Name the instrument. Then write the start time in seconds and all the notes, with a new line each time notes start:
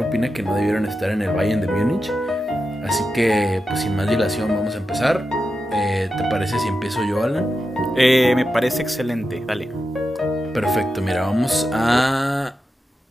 grand piano
0.02 D#2 D#5
0.46 A#3 D#4 F#4 G#5
0.88 F#5
1.27 D#2 D#5
1.34 C#5
1.39 D#5
1.68 B3 D#4 G#4 B4
2.09 B4
2.28 D#5
2.48 D2 F5
2.89 A#3 F4 G#4 A#5
3.29 G#5
3.67 D#2 F#5
4.08 A#3 D#4 F#4 D#5
4.49 D#5
4.89 D2 F5
5.31 A#3 F4 G#4 A#5
5.72 G#5
6.11 D#2 F#5
6.20 F5 F#5
6.52 A#3 D#4 F#4 B5
6.96 A#5
7.15 C#5
7.35 G#1 B3 D#4 F#4 D#5
7.76 A#1 A#3 D#4 F#4 A#5
8.22 A#1 A#3 D4 F4 G#5
8.46 F5
8.71 D#3 D#4 F#4 D#5
9.23 A#2
9.73 D#2
9.95 A#4 C#5
10.19 D#2 A#4 D#5
10.64 A#3 D#4 F#4 D#5 G#5
11.08 D#5 F#5
11.30 D#5
11.40 F5
11.50 D#2 B4 D#5
11.92 B3 D#4 G#4 B4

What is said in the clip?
opina que no debieron estar en el Bayern de Múnich. Así que, pues sin más dilación, vamos a empezar. Eh, ¿Te parece si empiezo yo, Alan? Eh, me parece excelente, dale. Perfecto, mira, vamos a...